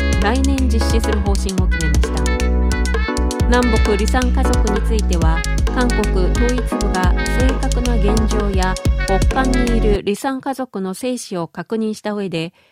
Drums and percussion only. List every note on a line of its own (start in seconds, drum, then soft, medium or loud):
0.13 kick loud
0.13 closed hi-hat medium
0.22 finger snap medium
0.22 cross-stick loud
0.35 closed hi-hat soft
0.44 closed hi-hat medium
0.58 finger snap soft
0.58 closed hi-hat medium
0.90 kick loud
0.90 closed hi-hat loud
1.04 closed hi-hat medium
1.13 cross-stick loud
1.26 kick medium
1.35 closed hi-hat medium
1.49 closed hi-hat medium
1.58 kick loud
1.81 closed hi-hat loud
1.94 kick loud
1.94 closed hi-hat medium
2.03 finger snap medium
2.03 cross-stick loud
2.17 closed hi-hat soft
2.26 closed hi-hat loud
2.40 finger snap soft
2.40 closed hi-hat medium
2.71 kick medium
2.71 closed hi-hat loud
2.85 closed hi-hat medium
2.94 cross-stick loud
3.17 closed hi-hat medium
3.31 closed hi-hat medium
3.40 kick loud
3.54 closed hi-hat soft
3.63 finger snap soft
3.63 closed hi-hat loud
3.76 kick loud
3.76 closed hi-hat medium
3.85 finger snap medium
3.85 cross-stick loud
3.99 closed hi-hat soft
4.08 closed hi-hat loud
4.22 finger snap medium
4.22 closed hi-hat medium
4.53 kick loud
4.53 closed hi-hat loud
4.67 closed hi-hat medium
4.76 cross-stick loud
4.99 closed hi-hat loud
5.13 closed hi-hat medium
5.22 kick loud
5.44 closed hi-hat loud
5.58 kick loud
5.58 closed hi-hat medium
5.67 finger snap medium
5.67 cross-stick loud
5.81 closed hi-hat soft
5.90 closed hi-hat loud
6.04 finger snap medium
6.04 closed hi-hat medium
6.35 kick medium
6.35 closed hi-hat loud
6.49 closed hi-hat medium
6.58 cross-stick loud
6.81 closed hi-hat medium
6.95 closed hi-hat medium
7.03 kick loud
7.26 closed hi-hat loud
7.40 kick loud
7.40 closed hi-hat medium
7.49 finger snap medium
7.49 cross-stick loud
7.63 closed hi-hat soft
7.72 closed hi-hat medium
7.85 finger snap medium
7.85 closed hi-hat medium
8.17 kick loud
8.17 closed hi-hat loud
8.31 closed hi-hat medium
8.40 cross-stick loud
8.54 kick medium
8.63 closed hi-hat medium
8.76 closed hi-hat medium
8.85 kick loud
9.08 closed hi-hat loud
9.22 kick loud
9.22 closed hi-hat medium
9.31 finger snap medium
9.31 cross-stick loud
9.45 closed hi-hat soft
9.54 closed hi-hat medium
9.67 finger snap medium
9.67 closed hi-hat medium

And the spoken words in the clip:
来年実施する方針を決めました。南北離散家族については韓国統一部が正確な現状や北韓にいる離散家族の生死を確認した上で